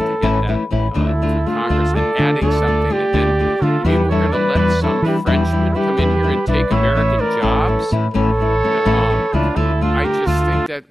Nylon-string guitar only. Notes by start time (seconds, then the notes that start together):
0.00 E3 A3 C#4 E4
0.22 A2 E3 A3 C#4 E4
0.47 E3 A3 C#4 E4
0.71 E3 A3 C#4 E4
0.94 D3 A3 D4 F4
1.22 D3 A3 D4 F4
1.46 D3 A3 D4 F4
1.69 D3 A3 D4 F4
1.95 D3 A3 D4 F4
2.17 D3 A3 D4 F4
2.41 D3 A3 D4 F4
2.67 D3 A3 D4 F4
2.89 D3 A3 D4 F4
3.13 D3 A3 D4 F4
3.39 D3 A3 D4 F4
3.62 D3 A3 D4 F4
3.85 E2 B2 E3 G3 D4 E4
4.11 E3 G3 D4 E4
4.33 E3 G3 D4 E4
4.55 E2 B2 E3 G3 D4 E4
4.82 E3 G3 D4 E4
5.05 E3 G3 D4 E4
5.26 E2 B2 E3 G3 D4 E4
5.52 E3 G3 D4 E4
5.75 E3 G3 D4 E4
5.97 E2 B2 E3 G3 D4 E4
6.23 E3 G3 D4 E4
6.47 E3 G3 D4 E4
6.71 A2 E3 A3 C#4 E4
6.95 E3 A3 C#4 E4
7.18 E3 A3 C#4 E4
7.41 A2 E3 A3 C#4 E4
7.67 E3 A3 C#4 E4
7.91 E3 A3 C#4 E4
8.14 A2 E3 A3 C#4 E4
8.40 E3 A3 C#4 E4
8.63 E3 A3 C#4 E4
8.85 A2 E3 A3 C#4 E4
9.10 E3 A3 C#4 E4
9.33 E3 A3 C#4 E4
9.56 D3 A3 D4 F4
9.81 D3 A3 D4 F4
10.04 D3 A3 D4 F4
10.27 D3 A3 D4 F4
10.52 D3 A3 D4 F4